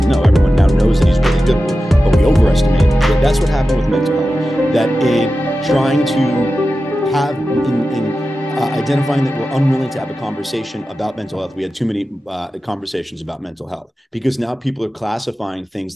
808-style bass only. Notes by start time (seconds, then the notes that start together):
Already playing: C2
0.24 G2
0.36 F1
0.58 F1
1.02 F1
1.91 F1
2.13 F1
2.36 F1
2.80 F1